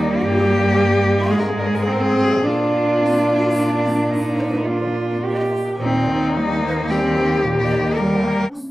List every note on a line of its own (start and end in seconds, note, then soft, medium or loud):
0.00 0.21 D#2 medium
0.00 1.31 G3 medium
0.00 1.30 A#3 medium
0.00 0.24 D#4 loud
0.23 1.33 G2 medium
0.23 1.33 G4 loud
1.29 2.43 G#2 medium
1.29 1.88 G#3 medium
1.29 1.89 G#3 medium
1.29 1.41 G#4 medium
1.39 1.50 A#4 medium
1.49 1.60 G#4 medium
1.59 1.67 A#4 medium
1.66 1.76 G#4 medium
1.75 1.84 A#4 medium
1.83 2.44 C4 medium
1.83 1.94 G#4 medium
1.88 2.45 C4 medium
1.92 2.02 A#4 medium
2.01 2.47 G#4 loud
2.43 5.56 A#2 medium
2.43 3.43 D4 medium
2.43 5.24 D4 medium
2.43 4.68 F4 medium
3.55 4.12 D4 medium
4.10 4.67 D#4 medium
4.65 5.26 F4 medium
5.24 5.80 G4 medium
5.81 8.50 D#2 medium
5.81 6.10 A#2 medium
5.81 6.38 C4 medium
5.81 6.92 D#4 loud
6.09 6.38 D#3 medium
6.36 6.65 G3 medium
6.36 6.92 A#3 medium
6.63 6.92 A#3 medium
6.90 7.20 G3 medium
6.90 7.44 C4 medium
6.90 7.98 G4 loud
7.18 7.47 D#3 medium
7.44 7.73 A#2 medium
7.44 7.99 A#3 medium
7.72 8.00 D#3 medium
7.97 8.50 G3 medium
7.97 8.26 G3 medium
7.97 8.50 A#4 medium
8.25 8.50 A#3 medium